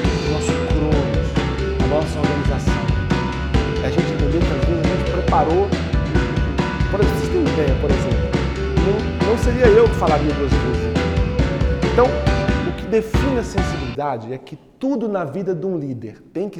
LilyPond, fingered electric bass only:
\new Staff \with { instrumentName = "Fingered electric bass" } { \clef bass \time 4/4 \key e \dorian \tempo 4 = 138 d,8 e,4 cis,8 d,8 cis,8 c,8 cis,8 | d,8 e,4 d,8 d,8 fis,,8 c,8 cis,8 | d,8 e,8 d8 b,,8 d,8 d,8 c,8 cis,8 | d,8 e,4 d,8 d,8 cis,8 d,16 r16 b,,16 d,16 |
d,8 e,4 cis,8 d,8 cis,8 c,8 cis,8 | d,8 e,4 d,8 d,8 cis,8 c,8 cis,8 | d,8 e,4 cis,8 d,8 cis,8 c,8 cis,8 | d,8 d,8 r4 d,8 r8 d,8 r8 | }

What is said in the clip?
o nosso cronos, a nossa organização. É a gente entender que às vezes a gente preparou o. o, o exemplo, vocês têm uma ideia, por exemplo, não, não seria eu que falaria duas vezes aqui. Então, o que define a sensibilidade é que tudo na vida de um líder tem que